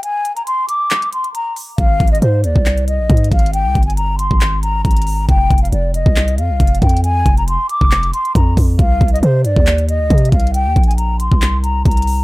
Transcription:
<<
  \new Staff \with { instrumentName = "Flute" } { \time 4/4 \key c \minor \tempo 4 = 137 aes''8. bes''16 c'''8 d'''4 c'''8 bes''8 r8 | f''8. ees''16 c''8 d''4 ees''4 f''8 | g''8. aes''16 bes''8 c'''4 bes''8 bes''4 | g''8. f''16 d''8 ees''4 f''4 g''8 |
aes''8. bes''16 c'''8 d'''4 c'''8 bes''8 r8 | f''8. ees''16 c''8 d''4 ees''4 f''8 | g''8. aes''16 bes''8 c'''4 bes''8 bes''4 | }
  \new Staff \with { instrumentName = "808-style bass" } { \clef bass \time 4/4 \key c \minor r1 | aes,,8 aes,,8 aes,8 ees,16 c,4 bes,,16 aes,8 aes,,8~ | aes,,16 c,16 g,,4~ g,,16 aes,,4~ aes,,16 aes,,4 | f,,8 f,,8 f,,8. c,8. f,16 c,16 f,,8 f,8~ |
f,8 f,,8. r8 f,,8. r8 f,8 f,8 | c,8 c,8 c8 g,16 ees,4 d,16 c8 c,8~ | c,16 ees,16 bes,,4~ bes,,16 c,4~ c,16 c,4 | }
  \new DrumStaff \with { instrumentName = "Drums" } \drummode { \time 4/4 hh8 hh16 hh16 hh8 hh8 <hc hh>16 hh16 hh16 hh16 hh8 hho8 | \tuplet 3/2 { <hh bd>16 r16 r16 <hh bd>16 hh16 hh16 } hh8 hh16 bd16 <hc hh>16 hh16 hh8 \tuplet 3/2 { <hh bd>16 hh16 hh16 <hh bd>16 hh16 hh16 } | \tuplet 3/2 { hh16 r16 r16 <hh bd>16 hh16 hh16 } hh8 hh16 bd16 <hc hh>8 hh8 <hh bd>32 hh32 hh32 hh32 hho8 | \tuplet 3/2 { <hh bd>16 r16 r16 <hh bd>16 hh16 hh16 } hh8 hh16 bd16 <hc hh>16 hh16 hh8 \tuplet 3/2 { <hh bd>16 hh16 hh16 <hh bd>16 hh16 hh16 } |
hh8 <hh bd>16 hh16 hh8 hh16 bd16 <hc hh>16 hh16 hh16 hh16 <hh bd>8 <hho bd>8 | \tuplet 3/2 { <hh bd>16 r16 r16 <hh bd>16 hh16 hh16 } hh8 hh16 bd16 <hc hh>16 hh16 hh8 \tuplet 3/2 { <hh bd>16 hh16 hh16 <hh bd>16 hh16 hh16 } | \tuplet 3/2 { hh16 r16 r16 <hh bd>16 hh16 hh16 } hh8 hh16 bd16 <hc hh>8 hh8 <hh bd>32 hh32 hh32 hh32 hho8 | }
>>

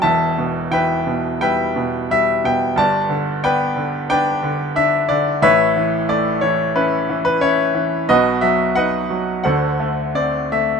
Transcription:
<<
  \new Staff \with { instrumentName = "Grand piano" } { \time 4/4 \key e \minor \tempo 4 = 90 << { a''4 g''4 g''4 e''8 g''8 | a''4 g''4 g''4 e''8 d''8 | e''4 d''8 cis''8 b'8. b'16 cis''4 | dis''8 e''8 fis''4 fis''4 d''8 e''8 | } \\ { e''4 <b' e''>4 <b' e''>2 | d''4 <b' d''>4 <b' d''>2 | <b' cis''>2 e'4 e'4 | <fis' b'>4 <b' dis''>4 <a' c''>2 | } >> }
  \new Staff \with { instrumentName = "Grand piano" } { \clef bass \time 4/4 \key e \minor <e,, e,>8 b,8 e8 b,8 g8 b,8 g8 b,8 | <g,, g,>8 d8 b8 d8 d'8 d8 d'8 d8 | <a,, a,>8 e8 a8 e8 cis'8 e8 cis'8 e8 | <b,, b,>8 fis8 dis'8 fis8 <d, d>8 a8 c'8 a8 | }
>>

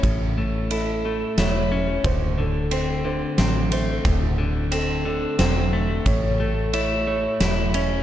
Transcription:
<<
  \new Staff \with { instrumentName = "Felt piano" } { \time 3/4 \key a \phrygian \tempo 4 = 90 cis''8 r8 a'8 a'8 cis''4 | c''8 a'8 c''8 c''4 c''8~ | c''8 r8 a'8 a'8 c''4 | cis''8 a'8 cis''8 cis''4 cis''8 | }
  \new Staff \with { instrumentName = "Clean electric guitar" } { \time 3/4 \key a \phrygian <a, a cis' e'>8 a8 e'8 a8 e'8 cis'8 | d,8 d8 c'8 d8 c'8 a8 | d,8 d8 c'8 d8 c'8 a8 | a,8 a8 e'8 a8 e'8 cis'8 | }
  \new Staff \with { instrumentName = "Fingered electric bass" } { \clef bass \time 3/4 \key a \phrygian a,,2 e,,4 | d,,2 a,,4 | d,,2 e,,4 | a,,2 e,,4 | }
  \new DrumStaff \with { instrumentName = "Drums" } \drummode { \time 3/4 <bd cymr>4 cymr4 <cymr sn>4 | <bd cymr>4 cymr4 <cymr sn>8 cymr8 | <bd cymr>4 cymr4 <cymr sn>4 | <bd cymr>4 cymr4 <cymr sn>8 cymr8 | }
>>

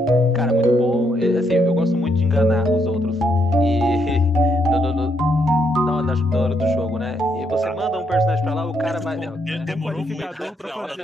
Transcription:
<<
  \new Staff \with { instrumentName = "Marimba" } { \time 7/8 \key b \dorian \tempo 4 = 104 <b' dis''>8. <ais' cis''>16 <fis' b'>4 <fis' ais'>8 <ais' cis''>4 | \key fis \dorian r8 <a' cis''>8 <a' dis''>4 <f'' aes''>8 <d'' f''>8 <f'' aes''>8 | r8 <d'' fis''>8 <e'' g''>4 <fis'' bis''>8 <fis'' ais''>8 <bis'' dis'''>8 | r8 <b' dis''>8 <cis'' e''>4 <fis'' a''>8 <cis'' e''>8 <dis'' fis''>8 |
<cis'' fis''>4 <cis'' e''>4 r4. | }
  \new Staff \with { instrumentName = "Marimba" } { \time 7/8 \key b \dorian b,8 ais8 b8 ais8 fis8 eis8 ais8 | \key fis \dorian fis,8 a8 b8 a8 f,8 d'8 <d' f'>8 | e,8 cis'8 d'8 cis'8 dis8 ais8 <ais fis'>8 | fis,8 a8 b8 a8 a'8 gis'8 a'8 |
a,8 cis'8 dis'8 cis'8 e8 dis8 cis'8 | }
>>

